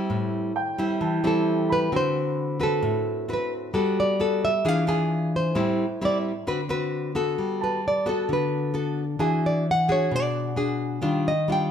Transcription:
Already playing: G3 C4 E4
0.10 A2
0.56 G5
0.78 G3 C4 E4
1.01 E3 A5
1.24 G3 C4 E4 A4
1.69 B4 B5
1.92 D3 C4 F#4
1.96 C5
2.60 C4 F#4 A4 B4
2.83 A2
3.29 C4 F#4 B4
3.33 B4
3.74 G3 B3 F#4 A4
4.00 D5
4.20 B3 F#4 A4
4.45 E5
4.65 E3 D4 F4 G#4 F5
4.87 D4 F4 G#4 G#5
5.36 C5
5.55 A2 G3 C4 E4
6.01 G3 C4 E4 D5
6.47 D3 C4 F#4 B4
6.69 C4 F#4 B4
7.15 B3 F#4 A4
7.38 G3
7.61 B4 A5
7.88 D5
8.06 B3 F#4 A4
8.29 D3
8.33 B4
8.74 B3 F#4 A4
9.19 E3 D4 F#4 G#4 G#5
9.46 D5
9.71 F#5
9.88 D4 F#4 G#4 C#5 F#5
10.11 B2
10.16 D5
10.56 D4 F#4 G#4
11.02 D#3 G3 D4 F4
11.28 D#5
11.48 G3 D4 F4
11.52 G5

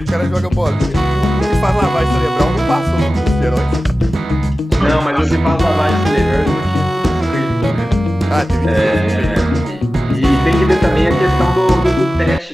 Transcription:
Already playing: D#3
0.06 F#2 E3 A#3 G#4, closed hi-hat, high conga, shekere
0.22 C#3, shekere
0.35 closed hi-hat, high conga, shekere
0.51 G#2 B2, kick, closed hi-hat
0.65 E3 D#4 G#4, closed hi-hat, high conga, low conga, shekere
0.80 C#3, kick, snare, shekere
0.94 C#2 E3 B3 F#4 G#4, muted clean electric guitar stroke, kick, snare, closed hi-hat
1.11 closed hi-hat
1.23 E3 G#3 B3 D#4 G#4, closed hi-hat, high conga
1.40 G#3 G#4, snare
1.52 B1 E3, kick, closed hi-hat
1.69 kick, closed hi-hat
1.82 C#3 B3 F#4 G#4, muted clean electric guitar stroke, closed hi-hat, high conga, low conga
1.98 C#2, closed hi-hat
2.11 B2, closed hi-hat
2.39 B1 D#3 B3 D#4 G#4, kick, snare, closed hi-hat, high conga
2.56 E3 B3 D#4 E4 G#4, snare
2.68 C#3, closed hi-hat
2.87 E2
2.97 C#3 E3 B3 C#4 D#4 G#4, snare, closed hi-hat, low conga
3.14 B2 B3, snare, closed hi-hat, high conga
3.26 C#2 G#3, kick, snare, closed hi-hat
3.42 E3, closed hi-hat
3.55 B3 D#4 G#4, muted clean electric guitar stroke, snare, closed hi-hat, high conga
3.72 D#3, snare
3.85 B1, kick, closed hi-hat
4.01 E3, kick, snare, high conga
4.13 E3 B3 D#4 G#4, closed hi-hat, high conga, low conga
4.29 C#2 D#3 B3 D#4 G#4, closed hi-hat
4.43 closed hi-hat, high conga
4.58 D#3, closed hi-hat
4.71 B1 E3 B3 D#4 G#4, kick, snare, closed hi-hat, high conga
4.88 C#3 B3 D#4 G#4, snare
5.00 closed hi-hat
5.16 E2, closed hi-hat
5.30 E3 B3 D#4, muted clean electric guitar stroke, closed hi-hat, low conga
5.47 C#3, high conga
5.59 F#2 E3 F#3 A#3 D#4 F#4 G#4, kick, closed hi-hat
5.76 closed hi-hat
5.89 G#3 A#3 D#4 G#4, muted clean electric guitar stroke, snare, closed hi-hat, high conga
6.05 G#3 G#4, snare, low conga
6.17 E2 E3, kick, closed hi-hat, high conga
6.33 kick, closed hi-hat
6.46 C#3 E3 A#3 D#4 F#4, muted clean electric guitar stroke, snare, closed hi-hat, high conga, low conga
6.50 F#3
6.63 F#2, closed hi-hat
6.75 C#3, closed hi-hat
7.04 E2 D#3 E3 A#3 D#4 G#4, kick, snare, closed hi-hat, high conga
7.21 E3 A#3 E4 G#4, muted clean electric guitar stroke, snare
7.33 C#3, closed hi-hat
7.50 A#2
7.62 C#3 E3 A#3 C#4 D#4 G#4, closed hi-hat, low conga
7.78 A#2 A#3, closed hi-hat, high conga
7.91 F#2 G#3, kick, closed hi-hat
8.06 E3, closed hi-hat
8.21 E3 A#3 D#4 G#4, closed hi-hat, high conga
8.35 D#3, snare
8.50 E2 A#3, kick, snare, closed hi-hat
8.65 E3
8.77 E3 G#3 A#3 D#4 G#4, open hi-hat, high conga, low conga
8.93 F#2 D#3 A#3 D#4 G#4, closed hi-hat
9.08 A#3, closed hi-hat
9.23 D#3, kick, closed hi-hat
9.35 E2 E3 A#3 D#4 G#4, kick, snare, closed hi-hat, high conga
9.51 C#3 A#3 D#4 G#4, snare
9.66 F#3, closed hi-hat
9.81 A#2 B2, closed hi-hat
9.94 E3 A#3 D#4 G#4, kick, closed hi-hat, low conga
10.10 C#3, high conga
10.23 C#2 E3 B3 D#4 F#4 G#4, kick, closed hi-hat
10.41 closed hi-hat
10.51 E3 G#3 B3 D#4 G#4, snare, closed hi-hat, high conga
10.69 G#3 G#4, snare
10.81 B1 E3, kick, closed hi-hat, high conga
10.98 kick, closed hi-hat, high conga
11.10 C#3 E3 B3 D#4 F#4 G#4, closed hi-hat, high conga, low conga
11.27 C#2 B3 D#4 G#4, closed hi-hat
11.39 B2, closed hi-hat
11.68 B1 D#3 E3 B3 D#4 G#4, kick, snare, closed hi-hat, high conga
11.84 E3 E4, snare
11.97 C#3, closed hi-hat
12.14 E2
12.27 C#3 E3 B3 C#4 D#4 G#4, closed hi-hat, low conga

